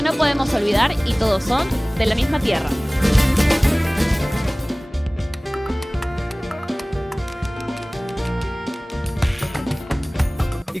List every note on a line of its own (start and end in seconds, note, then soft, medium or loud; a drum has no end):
0.00 0.19 B1 medium
0.00 0.17 A#3 medium
0.00 0.20 D4 medium
0.00 0.18 F4 medium
0.00 0.18 D5 medium
0.09 snare soft
0.21 0.43 A#1 loud
0.21 0.94 A#2 medium
0.21 0.42 A#3 medium
0.21 1.17 D4 medium
0.21 0.42 F4 medium
0.21 closed hi-hat loud
0.25 0.43 D5 loud
0.46 0.68 F2 medium
0.46 0.67 A#3 medium
0.46 0.67 F4 medium
0.46 0.68 D5 loud
0.46 kick medium
0.46 closed hi-hat medium
0.59 snare soft
0.71 0.91 A#3 medium
0.71 0.92 F4 medium
0.71 0.92 D5 medium
0.71 snare loud
0.71 closed hi-hat loud
0.84 muted upright bass stroke soft
0.96 1.38 D2 medium
0.96 1.17 A#3 medium
0.96 1.17 F4 medium
0.96 1.17 D5 loud
0.96 closed hi-hat medium
1.09 kick medium
1.22 1.41 A#3 medium
1.22 1.42 F4 medium
1.22 1.42 D5 medium
1.22 kick medium
1.22 closed hi-hat medium
1.46 1.88 A1 medium
1.46 1.59 A3 medium
1.46 1.59 F4 medium
1.46 1.71 C6 medium
1.46 closed hi-hat medium
1.59 1.71 C4 medium
1.59 1.71 A4 medium
1.71 1.83 D4 medium
1.71 1.83 A#4 medium
1.71 1.96 G5 medium
1.71 1.96 A#5 medium
1.71 snare loud
1.71 closed hi-hat medium
1.84 2.20 A3 medium
1.84 2.19 F4 medium
1.96 2.18 D#2 medium
1.96 2.20 F5 medium
1.96 kick medium
1.96 closed hi-hat medium
2.21 2.42 D2 loud
2.21 2.92 D3 medium
2.21 2.41 C4 loud
2.21 2.41 F4 loud
2.21 2.42 D5 loud
2.21 kick medium
2.21 closed hi-hat medium
2.45 2.67 A1 medium
2.45 2.66 C4 loud
2.45 2.66 F4 loud
2.45 2.66 G4 loud
2.45 closed hi-hat medium
2.71 2.90 C4 medium
2.71 2.91 F4 medium
2.71 2.91 G4 medium
2.71 snare loud
2.71 closed hi-hat loud
2.83 muted upright bass stroke soft
2.95 3.38 G1 medium
2.95 3.15 C4 medium
2.95 3.15 F4 medium
2.95 3.16 D5 medium
2.95 kick medium
2.95 snare soft
2.95 closed hi-hat medium
3.21 3.40 C4 medium
3.21 3.41 F4 medium
3.21 3.41 D5 medium
3.21 kick medium
3.21 closed hi-hat medium
3.45 3.87 F1 medium
3.45 3.65 C4 medium
3.45 3.65 F4 medium
3.45 3.65 D5 medium
3.45 kick medium
3.45 closed hi-hat medium
3.70 3.90 C4 loud
3.70 3.90 F4 medium
3.70 3.91 D5 loud
3.70 snare loud
3.70 closed hi-hat medium
3.94 4.15 D#2 medium
3.94 4.14 C4 medium
3.94 4.15 F4 medium
3.94 4.15 D5 medium
3.94 closed hi-hat medium
4.19 4.41 D2 medium
4.19 4.91 D3 medium
4.19 4.55 A3 medium
4.19 4.39 C4 loud
4.19 4.55 F4 medium
4.19 4.40 F4 medium
4.19 4.41 A4 loud
4.19 4.55 C5 medium
4.19 closed hi-hat medium
4.44 4.66 A1 medium
4.44 4.64 C4 loud
4.44 4.64 F4 loud
4.44 4.65 D5 loud
4.44 kick medium
4.44 closed hi-hat medium
4.68 4.88 C4 medium
4.68 4.89 F4 medium
4.68 4.89 D5 medium
4.68 snare loud
4.68 closed hi-hat loud
4.81 muted upright bass stroke soft
4.92 5.36 D2 medium
4.92 5.13 C4 medium
4.92 5.13 F4 medium
4.92 5.14 D5 medium
4.92 closed hi-hat medium
5.06 kick medium
5.16 5.37 C4 medium
5.16 5.38 F4 medium
5.16 5.38 D5 medium
5.16 kick medium
5.16 closed hi-hat medium
5.43 5.65 C2 medium
5.43 5.63 C4 medium
5.43 5.63 F4 medium
5.43 5.72 G4 medium
5.43 5.63 D5 medium
5.43 closed hi-hat medium
5.56 5.68 G4 medium
5.67 5.79 D2 medium
5.67 5.88 C4 medium
5.67 5.81 C4 medium
5.67 5.88 F4 medium
5.67 5.88 A4 medium
5.67 5.81 A4 medium
5.67 5.96 A4 medium
5.67 snare loud
5.67 closed hi-hat medium
5.82 6.17 A3 medium
5.82 6.17 F4 medium
5.93 6.04 C2 medium
5.93 6.13 C4 medium
5.93 6.14 F4 medium
5.93 6.32 F4 medium
5.93 6.14 D5 medium
5.93 kick medium
5.93 closed hi-hat medium
6.06 6.16 D2 medium
6.17 6.39 A#1 loud
6.17 6.89 A#2 medium
6.17 6.37 A#3 loud
6.17 6.38 F4 medium
6.17 6.38 D5 loud
6.17 kick loud
6.17 closed hi-hat loud
6.31 6.43 G4 medium
6.41 6.64 F2 medium
6.41 6.63 A#3 loud
6.41 6.52 F4 medium
6.41 6.63 F4 medium
6.41 6.63 D5 medium
6.41 closed hi-hat medium
6.50 6.60 D#4 medium
6.58 6.70 F4 medium
6.68 6.88 A#3 medium
6.68 6.88 F4 medium
6.68 6.93 G4 medium
6.68 6.88 D5 medium
6.68 snare loud
6.68 closed hi-hat medium
6.80 muted upright bass stroke soft
6.92 7.14 D2 medium
6.92 7.13 A#3 medium
6.92 7.13 F4 medium
6.92 7.21 G4 medium
6.92 7.14 D5 medium
6.92 kick medium
6.92 closed hi-hat medium
7.17 7.37 A#3 medium
7.17 7.38 F4 medium
7.17 7.95 F4 medium
7.17 7.38 C5 medium
7.17 kick medium
7.17 closed hi-hat loud
7.30 muted upright bass stroke soft
7.42 7.85 A1 medium
7.42 7.55 A3 medium
7.42 7.63 A#3 medium
7.42 7.55 F4 medium
7.42 7.63 F4 medium
7.42 7.64 A#4 medium
7.42 kick medium
7.42 closed hi-hat medium
7.56 7.68 C4 medium
7.56 7.67 A4 medium
7.68 7.88 A#3 medium
7.68 7.80 D4 medium
7.68 7.88 F4 medium
7.68 7.80 A#4 medium
7.68 7.88 D5 medium
7.68 snare loud
7.68 closed hi-hat medium
7.80 8.16 A3 medium
7.80 8.15 F4 medium
7.93 8.14 B1 medium
7.93 8.13 A#3 medium
7.93 8.13 F4 medium
7.93 8.20 G4 medium
7.93 8.13 D5 medium
7.93 closed hi-hat medium
8.17 8.38 A#1 loud
8.17 8.89 A#2 medium
8.17 8.37 A#3 loud
8.17 8.37 F4 medium
8.17 9.17 A#4 medium
8.17 8.38 D5 loud
8.17 closed hi-hat medium
8.42 8.62 A#3 loud
8.42 8.62 F4 medium
8.42 8.62 G4 loud
8.42 kick medium
8.42 closed hi-hat medium
8.66 8.86 A#3 medium
8.66 8.87 F4 medium
8.66 8.87 D5 medium
8.66 snare loud
8.66 closed hi-hat loud
8.80 muted upright bass stroke soft
8.91 9.34 D2 medium
8.91 9.11 A#3 medium
8.91 9.11 F4 medium
8.91 9.12 D5 medium
8.91 snare soft
8.91 closed hi-hat medium
9.04 kick medium
9.15 9.36 A#3 medium
9.15 9.36 F4 medium
9.15 9.36 D5 medium
9.15 kick medium
9.15 closed hi-hat loud
9.41 9.83 A1 medium
9.41 9.53 A3 medium
9.41 9.53 F4 medium
9.41 9.65 A#5 medium
9.41 closed hi-hat medium
9.54 9.66 C4 medium
9.54 9.66 A4 medium
9.66 9.79 D4 medium
9.66 9.79 A#4 medium
9.66 9.90 G5 medium
9.66 snare loud
9.66 closed hi-hat medium
9.80 10.15 A3 medium
9.80 10.15 F4 medium
9.90 10.12 D#2 loud
9.90 10.38 F5 medium
9.90 kick medium
9.90 closed hi-hat medium
10.14 10.37 D2 loud
10.14 10.62 D3 medium
10.14 10.35 C4 loud
10.14 10.35 F4 loud
10.14 10.35 D5 loud
10.14 kick medium
10.14 closed hi-hat loud
10.39 10.62 A1 medium
10.39 10.60 C4 loud
10.39 10.60 F4 loud
10.39 10.60 C5 loud
10.39 closed hi-hat medium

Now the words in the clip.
no podemos olvidar y todos son de la misma tierra. Y